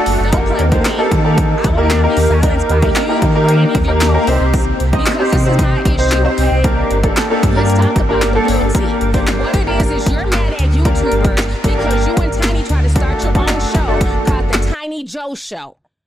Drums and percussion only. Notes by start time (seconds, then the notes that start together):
0.06 open hi-hat
0.33 kick, closed hi-hat
0.59 closed hi-hat
0.72 kick, closed hi-hat
0.85 snare, clap, closed hi-hat
1.11 kick, closed hi-hat
1.38 kick, closed hi-hat
1.64 kick, closed hi-hat
1.90 snare, clap, closed hi-hat
2.17 open hi-hat
2.43 kick, closed hi-hat
2.69 closed hi-hat
2.82 kick, closed hi-hat
2.96 snare, clap, closed hi-hat
3.22 kick, closed hi-hat
3.49 closed hi-hat
3.75 kick, closed hi-hat
4.01 snare, clap, closed hi-hat
4.27 open hi-hat
4.54 kick, closed hi-hat
4.80 closed hi-hat
4.93 kick, closed hi-hat
5.06 snare, clap, closed hi-hat
5.33 kick, closed hi-hat
5.59 kick, closed hi-hat
5.85 kick, closed hi-hat
6.11 snare, clap, closed hi-hat
6.38 open hi-hat
6.64 kick, closed hi-hat
6.91 closed hi-hat
7.03 kick, closed hi-hat
7.17 snare, clap, closed hi-hat
7.43 kick, closed hi-hat
7.70 closed hi-hat
7.82 closed hi-hat
7.96 kick, closed hi-hat
8.22 snare, clap, closed hi-hat
8.48 open hi-hat
8.75 kick, closed hi-hat
9.01 closed hi-hat
9.14 kick, closed hi-hat
9.27 snare, clap, closed hi-hat
9.54 kick, closed hi-hat
9.80 kick, closed hi-hat
10.06 kick, closed hi-hat
10.32 snare, clap, closed hi-hat
10.59 closed hi-hat
10.85 kick, closed hi-hat
11.12 closed hi-hat
11.24 kick, closed hi-hat
11.38 snare, clap, closed hi-hat
11.64 kick, closed hi-hat
11.91 closed hi-hat
12.17 kick, closed hi-hat
12.43 snare, clap, closed hi-hat
12.69 closed hi-hat
12.96 kick, closed hi-hat
13.22 closed hi-hat
13.35 kick, closed hi-hat
13.48 snare, clap, closed hi-hat
13.75 kick, closed hi-hat
14.01 kick, closed hi-hat
14.27 kick, closed hi-hat
14.53 snare, clap, closed hi-hat